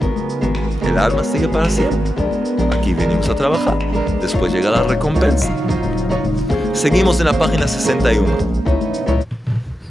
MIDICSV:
0, 0, Header, 1, 5, 480
1, 0, Start_track
1, 0, Tempo, 540541
1, 15, Time_signature, 4, 2, 24, 8
1, 8215, End_track
2, 0, Start_track
2, 0, Title_t, "Nylon-string guitar"
2, 0, Program_c, 0, 24
2, 1, Note_on_c, 0, 56, 83
2, 6, Note_on_c, 0, 59, 74
2, 14, Note_on_c, 0, 66, 77
2, 22, Note_on_c, 0, 70, 91
2, 342, Note_off_c, 0, 56, 0
2, 345, Note_off_c, 0, 59, 0
2, 349, Note_off_c, 0, 66, 0
2, 353, Note_off_c, 0, 70, 0
2, 364, Note_on_c, 0, 56, 83
2, 370, Note_on_c, 0, 59, 79
2, 378, Note_on_c, 0, 66, 77
2, 385, Note_on_c, 0, 70, 94
2, 576, Note_off_c, 0, 56, 0
2, 579, Note_off_c, 0, 59, 0
2, 583, Note_off_c, 0, 66, 0
2, 587, Note_off_c, 0, 70, 0
2, 719, Note_on_c, 0, 56, 93
2, 728, Note_on_c, 0, 59, 91
2, 734, Note_on_c, 0, 66, 86
2, 741, Note_on_c, 0, 70, 112
2, 939, Note_off_c, 0, 56, 0
2, 944, Note_off_c, 0, 59, 0
2, 947, Note_off_c, 0, 66, 0
2, 950, Note_off_c, 0, 70, 0
2, 961, Note_on_c, 0, 56, 69
2, 969, Note_on_c, 0, 59, 61
2, 974, Note_on_c, 0, 66, 66
2, 982, Note_on_c, 0, 73, 76
2, 1180, Note_off_c, 0, 56, 0
2, 1184, Note_off_c, 0, 59, 0
2, 1187, Note_off_c, 0, 66, 0
2, 1191, Note_off_c, 0, 73, 0
2, 1202, Note_on_c, 0, 56, 94
2, 1210, Note_on_c, 0, 59, 82
2, 1216, Note_on_c, 0, 66, 85
2, 1222, Note_on_c, 0, 68, 94
2, 1543, Note_off_c, 0, 56, 0
2, 1547, Note_off_c, 0, 59, 0
2, 1550, Note_off_c, 0, 66, 0
2, 1553, Note_off_c, 0, 68, 0
2, 1564, Note_on_c, 0, 56, 92
2, 1571, Note_on_c, 0, 59, 82
2, 1578, Note_on_c, 0, 66, 87
2, 1584, Note_on_c, 0, 70, 96
2, 1696, Note_off_c, 0, 56, 0
2, 1700, Note_off_c, 0, 59, 0
2, 1704, Note_off_c, 0, 66, 0
2, 1707, Note_off_c, 0, 70, 0
2, 1922, Note_on_c, 0, 56, 84
2, 1929, Note_on_c, 0, 59, 78
2, 1937, Note_on_c, 0, 62, 75
2, 1944, Note_on_c, 0, 70, 89
2, 2263, Note_off_c, 0, 56, 0
2, 2266, Note_off_c, 0, 59, 0
2, 2270, Note_off_c, 0, 62, 0
2, 2274, Note_off_c, 0, 70, 0
2, 2286, Note_on_c, 0, 56, 87
2, 2294, Note_on_c, 0, 59, 77
2, 2300, Note_on_c, 0, 62, 85
2, 2307, Note_on_c, 0, 70, 100
2, 2497, Note_off_c, 0, 56, 0
2, 2501, Note_off_c, 0, 59, 0
2, 2504, Note_off_c, 0, 62, 0
2, 2507, Note_off_c, 0, 70, 0
2, 2642, Note_on_c, 0, 56, 93
2, 2649, Note_on_c, 0, 59, 90
2, 2655, Note_on_c, 0, 62, 88
2, 2663, Note_on_c, 0, 70, 108
2, 2861, Note_off_c, 0, 56, 0
2, 2864, Note_off_c, 0, 59, 0
2, 2867, Note_off_c, 0, 62, 0
2, 2872, Note_off_c, 0, 70, 0
2, 2882, Note_on_c, 0, 56, 69
2, 2889, Note_on_c, 0, 59, 67
2, 2895, Note_on_c, 0, 62, 70
2, 2903, Note_on_c, 0, 74, 77
2, 3101, Note_off_c, 0, 56, 0
2, 3104, Note_off_c, 0, 59, 0
2, 3107, Note_off_c, 0, 62, 0
2, 3112, Note_off_c, 0, 74, 0
2, 3121, Note_on_c, 0, 56, 80
2, 3128, Note_on_c, 0, 59, 70
2, 3135, Note_on_c, 0, 62, 75
2, 3142, Note_on_c, 0, 71, 89
2, 3462, Note_off_c, 0, 56, 0
2, 3466, Note_off_c, 0, 59, 0
2, 3469, Note_off_c, 0, 62, 0
2, 3473, Note_off_c, 0, 71, 0
2, 3484, Note_on_c, 0, 56, 85
2, 3492, Note_on_c, 0, 59, 79
2, 3499, Note_on_c, 0, 62, 81
2, 3506, Note_on_c, 0, 70, 96
2, 3820, Note_off_c, 0, 56, 0
2, 3824, Note_off_c, 0, 59, 0
2, 3827, Note_off_c, 0, 62, 0
2, 3831, Note_off_c, 0, 70, 0
2, 3843, Note_on_c, 0, 54, 81
2, 3850, Note_on_c, 0, 63, 77
2, 3857, Note_on_c, 0, 65, 78
2, 3864, Note_on_c, 0, 73, 94
2, 4183, Note_off_c, 0, 54, 0
2, 4187, Note_off_c, 0, 63, 0
2, 4190, Note_off_c, 0, 65, 0
2, 4194, Note_off_c, 0, 73, 0
2, 4209, Note_on_c, 0, 54, 88
2, 4216, Note_on_c, 0, 63, 80
2, 4223, Note_on_c, 0, 65, 85
2, 4230, Note_on_c, 0, 73, 100
2, 4419, Note_off_c, 0, 54, 0
2, 4422, Note_off_c, 0, 63, 0
2, 4426, Note_off_c, 0, 65, 0
2, 4429, Note_off_c, 0, 73, 0
2, 4564, Note_on_c, 0, 54, 90
2, 4572, Note_on_c, 0, 63, 88
2, 4579, Note_on_c, 0, 65, 86
2, 4586, Note_on_c, 0, 73, 105
2, 4782, Note_off_c, 0, 54, 0
2, 4786, Note_off_c, 0, 63, 0
2, 4789, Note_off_c, 0, 65, 0
2, 4793, Note_off_c, 0, 73, 0
2, 4806, Note_on_c, 0, 54, 75
2, 4811, Note_on_c, 0, 63, 71
2, 4819, Note_on_c, 0, 65, 68
2, 4826, Note_on_c, 0, 77, 80
2, 5023, Note_off_c, 0, 54, 0
2, 5025, Note_off_c, 0, 63, 0
2, 5029, Note_off_c, 0, 65, 0
2, 5033, Note_off_c, 0, 77, 0
2, 5045, Note_on_c, 0, 54, 97
2, 5052, Note_on_c, 0, 63, 83
2, 5059, Note_on_c, 0, 65, 85
2, 5067, Note_on_c, 0, 72, 99
2, 5384, Note_off_c, 0, 54, 0
2, 5388, Note_off_c, 0, 63, 0
2, 5391, Note_off_c, 0, 65, 0
2, 5395, Note_off_c, 0, 72, 0
2, 5409, Note_on_c, 0, 54, 92
2, 5417, Note_on_c, 0, 63, 88
2, 5422, Note_on_c, 0, 65, 87
2, 5429, Note_on_c, 0, 73, 96
2, 5539, Note_off_c, 0, 54, 0
2, 5543, Note_off_c, 0, 63, 0
2, 5545, Note_off_c, 0, 65, 0
2, 5549, Note_off_c, 0, 73, 0
2, 5763, Note_on_c, 0, 58, 85
2, 5771, Note_on_c, 0, 61, 80
2, 5778, Note_on_c, 0, 68, 82
2, 5785, Note_on_c, 0, 72, 94
2, 6103, Note_off_c, 0, 58, 0
2, 6107, Note_off_c, 0, 61, 0
2, 6111, Note_off_c, 0, 68, 0
2, 6114, Note_off_c, 0, 72, 0
2, 6128, Note_on_c, 0, 58, 92
2, 6134, Note_on_c, 0, 61, 83
2, 6141, Note_on_c, 0, 68, 79
2, 6149, Note_on_c, 0, 72, 98
2, 6338, Note_off_c, 0, 58, 0
2, 6341, Note_off_c, 0, 61, 0
2, 6345, Note_off_c, 0, 68, 0
2, 6348, Note_off_c, 0, 72, 0
2, 6483, Note_on_c, 0, 58, 96
2, 6490, Note_on_c, 0, 61, 91
2, 6497, Note_on_c, 0, 68, 86
2, 6503, Note_on_c, 0, 72, 107
2, 6701, Note_off_c, 0, 58, 0
2, 6705, Note_off_c, 0, 61, 0
2, 6708, Note_off_c, 0, 68, 0
2, 6711, Note_off_c, 0, 72, 0
2, 6724, Note_on_c, 0, 58, 74
2, 6731, Note_on_c, 0, 61, 69
2, 6737, Note_on_c, 0, 68, 70
2, 6744, Note_on_c, 0, 75, 76
2, 6942, Note_off_c, 0, 58, 0
2, 6945, Note_off_c, 0, 61, 0
2, 6948, Note_off_c, 0, 68, 0
2, 6952, Note_off_c, 0, 75, 0
2, 6962, Note_on_c, 0, 58, 90
2, 6971, Note_on_c, 0, 61, 84
2, 6977, Note_on_c, 0, 68, 88
2, 6984, Note_on_c, 0, 70, 104
2, 7303, Note_off_c, 0, 58, 0
2, 7307, Note_off_c, 0, 61, 0
2, 7310, Note_off_c, 0, 68, 0
2, 7314, Note_off_c, 0, 70, 0
2, 7327, Note_on_c, 0, 58, 90
2, 7334, Note_on_c, 0, 61, 84
2, 7341, Note_on_c, 0, 68, 86
2, 7349, Note_on_c, 0, 72, 106
2, 7458, Note_off_c, 0, 58, 0
2, 7461, Note_off_c, 0, 61, 0
2, 7465, Note_off_c, 0, 68, 0
2, 7469, Note_off_c, 0, 72, 0
2, 7684, Note_on_c, 0, 59, 91
2, 7691, Note_on_c, 0, 63, 77
2, 7697, Note_on_c, 0, 64, 77
2, 7705, Note_on_c, 0, 73, 91
2, 8024, Note_off_c, 0, 59, 0
2, 8027, Note_off_c, 0, 63, 0
2, 8030, Note_off_c, 0, 64, 0
2, 8034, Note_off_c, 0, 73, 0
2, 8047, Note_on_c, 0, 59, 92
2, 8054, Note_on_c, 0, 63, 85
2, 8061, Note_on_c, 0, 64, 83
2, 8067, Note_on_c, 0, 73, 106
2, 8215, Note_off_c, 0, 59, 0
2, 8215, Note_off_c, 0, 63, 0
2, 8215, Note_off_c, 0, 64, 0
2, 8215, Note_off_c, 0, 73, 0
2, 8215, End_track
3, 0, Start_track
3, 0, Title_t, "Ambient pad"
3, 0, Program_c, 1, 92
3, 9, Note_on_c, 1, 59, 81
3, 9, Note_on_c, 1, 66, 76
3, 10, Note_on_c, 1, 56, 73
3, 11, Note_on_c, 1, 70, 93
3, 1913, Note_off_c, 1, 66, 0
3, 1914, Note_off_c, 1, 70, 0
3, 1936, Note_on_c, 1, 82, 88
3, 1937, Note_on_c, 1, 62, 78
3, 3817, Note_off_c, 1, 56, 0
3, 3817, Note_off_c, 1, 59, 0
3, 3836, Note_off_c, 1, 82, 0
3, 3837, Note_off_c, 1, 62, 0
3, 3857, Note_on_c, 1, 54, 75
3, 3857, Note_on_c, 1, 63, 77
3, 3858, Note_on_c, 1, 49, 79
3, 3860, Note_on_c, 1, 65, 88
3, 5757, Note_off_c, 1, 49, 0
3, 5757, Note_off_c, 1, 54, 0
3, 5757, Note_off_c, 1, 63, 0
3, 5758, Note_off_c, 1, 65, 0
3, 5778, Note_on_c, 1, 58, 76
3, 5780, Note_on_c, 1, 56, 76
3, 5780, Note_on_c, 1, 61, 87
3, 7678, Note_off_c, 1, 58, 0
3, 7678, Note_off_c, 1, 61, 0
3, 7679, Note_off_c, 1, 56, 0
3, 7690, Note_on_c, 1, 49, 81
3, 7692, Note_on_c, 1, 59, 70
3, 7693, Note_on_c, 1, 52, 77
3, 7693, Note_on_c, 1, 75, 90
3, 8215, Note_off_c, 1, 49, 0
3, 8215, Note_off_c, 1, 52, 0
3, 8215, Note_off_c, 1, 59, 0
3, 8215, Note_off_c, 1, 75, 0
3, 8215, End_track
4, 0, Start_track
4, 0, Title_t, "Analog synth bass"
4, 0, Program_c, 2, 38
4, 15, Note_on_c, 2, 32, 95
4, 108, Note_off_c, 2, 32, 0
4, 377, Note_on_c, 2, 32, 87
4, 688, Note_off_c, 2, 32, 0
4, 735, Note_on_c, 2, 30, 94
4, 976, Note_on_c, 2, 32, 89
4, 989, Note_off_c, 2, 30, 0
4, 1069, Note_off_c, 2, 32, 0
4, 1341, Note_on_c, 2, 32, 82
4, 1650, Note_off_c, 2, 32, 0
4, 1694, Note_on_c, 2, 32, 100
4, 1877, Note_off_c, 2, 32, 0
4, 1935, Note_on_c, 2, 34, 95
4, 2028, Note_off_c, 2, 34, 0
4, 2297, Note_on_c, 2, 34, 86
4, 2608, Note_off_c, 2, 34, 0
4, 2656, Note_on_c, 2, 32, 92
4, 2895, Note_on_c, 2, 34, 90
4, 2908, Note_off_c, 2, 32, 0
4, 2988, Note_off_c, 2, 34, 0
4, 3259, Note_on_c, 2, 32, 84
4, 3569, Note_off_c, 2, 32, 0
4, 3615, Note_on_c, 2, 34, 93
4, 3708, Note_off_c, 2, 34, 0
4, 3855, Note_on_c, 2, 27, 92
4, 3948, Note_off_c, 2, 27, 0
4, 4220, Note_on_c, 2, 27, 88
4, 4529, Note_off_c, 2, 27, 0
4, 4577, Note_on_c, 2, 37, 104
4, 4818, Note_on_c, 2, 27, 88
4, 4831, Note_off_c, 2, 37, 0
4, 4910, Note_off_c, 2, 27, 0
4, 5179, Note_on_c, 2, 27, 84
4, 5489, Note_off_c, 2, 27, 0
4, 5538, Note_on_c, 2, 27, 106
4, 5719, Note_off_c, 2, 27, 0
4, 5774, Note_on_c, 2, 34, 94
4, 5868, Note_off_c, 2, 34, 0
4, 6140, Note_on_c, 2, 34, 91
4, 6450, Note_off_c, 2, 34, 0
4, 6495, Note_on_c, 2, 32, 98
4, 6735, Note_on_c, 2, 34, 89
4, 6749, Note_off_c, 2, 32, 0
4, 6828, Note_off_c, 2, 34, 0
4, 7100, Note_on_c, 2, 34, 84
4, 7409, Note_off_c, 2, 34, 0
4, 7455, Note_on_c, 2, 34, 102
4, 7637, Note_off_c, 2, 34, 0
4, 7696, Note_on_c, 2, 37, 101
4, 7789, Note_off_c, 2, 37, 0
4, 8061, Note_on_c, 2, 37, 90
4, 8215, Note_off_c, 2, 37, 0
4, 8215, End_track
5, 0, Start_track
5, 0, Title_t, "Drums"
5, 14, Note_on_c, 9, 36, 111
5, 20, Note_on_c, 9, 69, 51
5, 103, Note_off_c, 9, 36, 0
5, 109, Note_off_c, 9, 69, 0
5, 142, Note_on_c, 9, 63, 83
5, 150, Note_on_c, 9, 69, 36
5, 231, Note_off_c, 9, 63, 0
5, 238, Note_off_c, 9, 69, 0
5, 262, Note_on_c, 9, 69, 77
5, 351, Note_off_c, 9, 69, 0
5, 372, Note_on_c, 9, 64, 88
5, 380, Note_on_c, 9, 69, 49
5, 460, Note_off_c, 9, 64, 0
5, 469, Note_off_c, 9, 69, 0
5, 486, Note_on_c, 9, 26, 108
5, 496, Note_on_c, 9, 63, 61
5, 506, Note_on_c, 9, 69, 66
5, 575, Note_off_c, 9, 26, 0
5, 585, Note_off_c, 9, 63, 0
5, 595, Note_off_c, 9, 69, 0
5, 628, Note_on_c, 9, 69, 42
5, 717, Note_off_c, 9, 69, 0
5, 741, Note_on_c, 9, 69, 75
5, 830, Note_off_c, 9, 69, 0
5, 861, Note_on_c, 9, 63, 82
5, 865, Note_on_c, 9, 69, 50
5, 950, Note_off_c, 9, 63, 0
5, 954, Note_off_c, 9, 69, 0
5, 974, Note_on_c, 9, 69, 50
5, 1063, Note_off_c, 9, 69, 0
5, 1109, Note_on_c, 9, 69, 34
5, 1198, Note_off_c, 9, 69, 0
5, 1211, Note_on_c, 9, 64, 78
5, 1214, Note_on_c, 9, 36, 96
5, 1222, Note_on_c, 9, 69, 73
5, 1299, Note_off_c, 9, 64, 0
5, 1303, Note_off_c, 9, 36, 0
5, 1311, Note_off_c, 9, 69, 0
5, 1334, Note_on_c, 9, 63, 54
5, 1353, Note_on_c, 9, 69, 47
5, 1423, Note_off_c, 9, 63, 0
5, 1441, Note_off_c, 9, 69, 0
5, 1461, Note_on_c, 9, 69, 62
5, 1462, Note_on_c, 9, 26, 95
5, 1550, Note_off_c, 9, 69, 0
5, 1551, Note_off_c, 9, 26, 0
5, 1580, Note_on_c, 9, 64, 75
5, 1592, Note_on_c, 9, 69, 38
5, 1669, Note_off_c, 9, 64, 0
5, 1681, Note_off_c, 9, 69, 0
5, 1693, Note_on_c, 9, 63, 82
5, 1701, Note_on_c, 9, 69, 75
5, 1782, Note_off_c, 9, 63, 0
5, 1790, Note_off_c, 9, 69, 0
5, 1827, Note_on_c, 9, 69, 45
5, 1915, Note_off_c, 9, 69, 0
5, 1934, Note_on_c, 9, 36, 112
5, 1937, Note_on_c, 9, 69, 57
5, 2023, Note_off_c, 9, 36, 0
5, 2026, Note_off_c, 9, 69, 0
5, 2053, Note_on_c, 9, 63, 79
5, 2063, Note_on_c, 9, 69, 35
5, 2142, Note_off_c, 9, 63, 0
5, 2152, Note_off_c, 9, 69, 0
5, 2179, Note_on_c, 9, 69, 80
5, 2267, Note_off_c, 9, 69, 0
5, 2299, Note_on_c, 9, 64, 82
5, 2301, Note_on_c, 9, 69, 51
5, 2388, Note_off_c, 9, 64, 0
5, 2389, Note_off_c, 9, 69, 0
5, 2413, Note_on_c, 9, 63, 60
5, 2415, Note_on_c, 9, 26, 103
5, 2425, Note_on_c, 9, 69, 61
5, 2502, Note_off_c, 9, 63, 0
5, 2504, Note_off_c, 9, 26, 0
5, 2514, Note_off_c, 9, 69, 0
5, 2547, Note_on_c, 9, 69, 44
5, 2636, Note_off_c, 9, 69, 0
5, 2655, Note_on_c, 9, 36, 53
5, 2660, Note_on_c, 9, 69, 77
5, 2743, Note_off_c, 9, 36, 0
5, 2749, Note_off_c, 9, 69, 0
5, 2781, Note_on_c, 9, 63, 81
5, 2784, Note_on_c, 9, 69, 44
5, 2870, Note_off_c, 9, 63, 0
5, 2873, Note_off_c, 9, 69, 0
5, 2893, Note_on_c, 9, 26, 29
5, 2894, Note_on_c, 9, 36, 93
5, 2903, Note_on_c, 9, 69, 50
5, 2982, Note_off_c, 9, 26, 0
5, 2983, Note_off_c, 9, 36, 0
5, 2992, Note_off_c, 9, 69, 0
5, 3022, Note_on_c, 9, 69, 36
5, 3110, Note_off_c, 9, 69, 0
5, 3130, Note_on_c, 9, 64, 78
5, 3142, Note_on_c, 9, 69, 69
5, 3219, Note_off_c, 9, 64, 0
5, 3230, Note_off_c, 9, 69, 0
5, 3259, Note_on_c, 9, 63, 61
5, 3261, Note_on_c, 9, 69, 46
5, 3348, Note_off_c, 9, 63, 0
5, 3350, Note_off_c, 9, 69, 0
5, 3374, Note_on_c, 9, 69, 59
5, 3379, Note_on_c, 9, 26, 91
5, 3463, Note_off_c, 9, 69, 0
5, 3468, Note_off_c, 9, 26, 0
5, 3495, Note_on_c, 9, 64, 75
5, 3501, Note_on_c, 9, 69, 41
5, 3583, Note_off_c, 9, 64, 0
5, 3590, Note_off_c, 9, 69, 0
5, 3607, Note_on_c, 9, 63, 77
5, 3615, Note_on_c, 9, 36, 99
5, 3621, Note_on_c, 9, 69, 74
5, 3696, Note_off_c, 9, 63, 0
5, 3704, Note_off_c, 9, 36, 0
5, 3710, Note_off_c, 9, 69, 0
5, 3742, Note_on_c, 9, 69, 44
5, 3831, Note_off_c, 9, 69, 0
5, 3855, Note_on_c, 9, 36, 118
5, 3862, Note_on_c, 9, 69, 63
5, 3944, Note_off_c, 9, 36, 0
5, 3951, Note_off_c, 9, 69, 0
5, 3981, Note_on_c, 9, 63, 79
5, 3982, Note_on_c, 9, 69, 37
5, 4070, Note_off_c, 9, 63, 0
5, 4070, Note_off_c, 9, 69, 0
5, 4103, Note_on_c, 9, 69, 83
5, 4192, Note_off_c, 9, 69, 0
5, 4219, Note_on_c, 9, 64, 97
5, 4224, Note_on_c, 9, 69, 51
5, 4307, Note_off_c, 9, 64, 0
5, 4312, Note_off_c, 9, 69, 0
5, 4329, Note_on_c, 9, 63, 63
5, 4339, Note_on_c, 9, 69, 67
5, 4418, Note_off_c, 9, 63, 0
5, 4428, Note_off_c, 9, 69, 0
5, 4466, Note_on_c, 9, 69, 42
5, 4555, Note_off_c, 9, 69, 0
5, 4580, Note_on_c, 9, 69, 75
5, 4669, Note_off_c, 9, 69, 0
5, 4701, Note_on_c, 9, 63, 97
5, 4710, Note_on_c, 9, 69, 48
5, 4790, Note_off_c, 9, 63, 0
5, 4799, Note_off_c, 9, 69, 0
5, 4811, Note_on_c, 9, 26, 73
5, 4820, Note_on_c, 9, 69, 50
5, 4900, Note_off_c, 9, 26, 0
5, 4909, Note_off_c, 9, 69, 0
5, 4947, Note_on_c, 9, 69, 35
5, 5036, Note_off_c, 9, 69, 0
5, 5055, Note_on_c, 9, 36, 107
5, 5059, Note_on_c, 9, 64, 89
5, 5064, Note_on_c, 9, 69, 81
5, 5143, Note_off_c, 9, 36, 0
5, 5148, Note_off_c, 9, 64, 0
5, 5153, Note_off_c, 9, 69, 0
5, 5176, Note_on_c, 9, 69, 48
5, 5179, Note_on_c, 9, 63, 57
5, 5265, Note_off_c, 9, 69, 0
5, 5268, Note_off_c, 9, 63, 0
5, 5308, Note_on_c, 9, 69, 63
5, 5397, Note_off_c, 9, 69, 0
5, 5424, Note_on_c, 9, 64, 89
5, 5425, Note_on_c, 9, 69, 42
5, 5513, Note_off_c, 9, 64, 0
5, 5514, Note_off_c, 9, 69, 0
5, 5539, Note_on_c, 9, 63, 90
5, 5545, Note_on_c, 9, 69, 86
5, 5628, Note_off_c, 9, 63, 0
5, 5633, Note_off_c, 9, 69, 0
5, 5659, Note_on_c, 9, 69, 50
5, 5748, Note_off_c, 9, 69, 0
5, 5775, Note_on_c, 9, 36, 124
5, 5779, Note_on_c, 9, 69, 61
5, 5864, Note_off_c, 9, 36, 0
5, 5868, Note_off_c, 9, 69, 0
5, 5897, Note_on_c, 9, 63, 94
5, 5902, Note_on_c, 9, 69, 37
5, 5986, Note_off_c, 9, 63, 0
5, 5991, Note_off_c, 9, 69, 0
5, 6016, Note_on_c, 9, 69, 86
5, 6105, Note_off_c, 9, 69, 0
5, 6141, Note_on_c, 9, 69, 47
5, 6142, Note_on_c, 9, 64, 88
5, 6230, Note_off_c, 9, 69, 0
5, 6231, Note_off_c, 9, 64, 0
5, 6247, Note_on_c, 9, 63, 73
5, 6262, Note_on_c, 9, 69, 64
5, 6336, Note_off_c, 9, 63, 0
5, 6351, Note_off_c, 9, 69, 0
5, 6382, Note_on_c, 9, 69, 41
5, 6471, Note_off_c, 9, 69, 0
5, 6495, Note_on_c, 9, 36, 62
5, 6505, Note_on_c, 9, 69, 91
5, 6584, Note_off_c, 9, 36, 0
5, 6594, Note_off_c, 9, 69, 0
5, 6614, Note_on_c, 9, 63, 99
5, 6624, Note_on_c, 9, 69, 49
5, 6703, Note_off_c, 9, 63, 0
5, 6713, Note_off_c, 9, 69, 0
5, 6733, Note_on_c, 9, 26, 73
5, 6735, Note_on_c, 9, 36, 105
5, 6738, Note_on_c, 9, 69, 59
5, 6822, Note_off_c, 9, 26, 0
5, 6823, Note_off_c, 9, 36, 0
5, 6826, Note_off_c, 9, 69, 0
5, 6863, Note_on_c, 9, 69, 44
5, 6952, Note_off_c, 9, 69, 0
5, 6973, Note_on_c, 9, 64, 93
5, 6985, Note_on_c, 9, 69, 85
5, 7062, Note_off_c, 9, 64, 0
5, 7074, Note_off_c, 9, 69, 0
5, 7099, Note_on_c, 9, 63, 72
5, 7104, Note_on_c, 9, 69, 52
5, 7188, Note_off_c, 9, 63, 0
5, 7192, Note_off_c, 9, 69, 0
5, 7219, Note_on_c, 9, 69, 59
5, 7308, Note_off_c, 9, 69, 0
5, 7340, Note_on_c, 9, 64, 89
5, 7344, Note_on_c, 9, 69, 42
5, 7429, Note_off_c, 9, 64, 0
5, 7433, Note_off_c, 9, 69, 0
5, 7454, Note_on_c, 9, 36, 107
5, 7455, Note_on_c, 9, 63, 87
5, 7456, Note_on_c, 9, 69, 80
5, 7543, Note_off_c, 9, 36, 0
5, 7544, Note_off_c, 9, 63, 0
5, 7545, Note_off_c, 9, 69, 0
5, 7585, Note_on_c, 9, 69, 43
5, 7674, Note_off_c, 9, 69, 0
5, 7694, Note_on_c, 9, 36, 127
5, 7704, Note_on_c, 9, 69, 57
5, 7783, Note_off_c, 9, 36, 0
5, 7793, Note_off_c, 9, 69, 0
5, 7825, Note_on_c, 9, 63, 98
5, 7825, Note_on_c, 9, 69, 38
5, 7914, Note_off_c, 9, 63, 0
5, 7914, Note_off_c, 9, 69, 0
5, 7942, Note_on_c, 9, 69, 99
5, 8030, Note_off_c, 9, 69, 0
5, 8062, Note_on_c, 9, 64, 93
5, 8062, Note_on_c, 9, 69, 50
5, 8151, Note_off_c, 9, 64, 0
5, 8151, Note_off_c, 9, 69, 0
5, 8177, Note_on_c, 9, 63, 74
5, 8181, Note_on_c, 9, 69, 64
5, 8215, Note_off_c, 9, 63, 0
5, 8215, Note_off_c, 9, 69, 0
5, 8215, End_track
0, 0, End_of_file